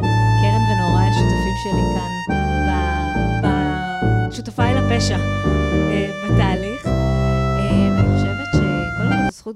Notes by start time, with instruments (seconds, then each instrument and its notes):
0.00 double bass A1, grand piano A1 A2 F#3 A3 D4 A4, bandoneon A5
0.87 double bass A1, grand piano A1 A2 F#3 A3 D4 A4
1.15 double bass A#1, grand piano A#1 A#2 G3 A#3 D4 A4, bandoneon A#5
1.72 double bass A#1, grand piano A#1 A#2 G3 A#3 D4 A4
2.27 double bass D2, grand piano D2 D3 G3 A3 D4, bandoneon G5
2.31 grand piano A4
3.14 double bass A1, grand piano A1 A2 G3 A3 D4 A4
3.43 double bass D2, grand piano D2 D3 F#3 A3 D4 A4, bandoneon F#5
4.01 double bass A1, grand piano A1 A2 F#3 A3 D4 A4
4.58 double bass G1, grand piano G1 G2 D3 G3 A#3 G4, bandoneon D5
5.44 grand piano D2 D3 G3 A#3 G4, double bass D2
5.71 grand piano D#2 D#3 G3 A#3 G4, double bass D#2
6.29 grand piano A#1 A#2 D#3 G3 A#3 G4, double bass A#1
6.84 double bass C2, grand piano C2 C3 E3 G3 C4 G4, bandoneon E5
7.69 double bass G1, grand piano G1 G2 E3 G3 C4 G4
7.97 double bass G1, grand piano G1 G2 D3 G3 B3 F4, bandoneon F5
8.53 double bass D2, grand piano D2 D3 G3 B3 F4
8.81 double bass A#1
8.90 grand piano A1
8.96 grand piano A#1
9.03 grand piano B1 D4
9.09 grand piano C2 C3 G3 C4 D#4, double bass C2, bandoneon G5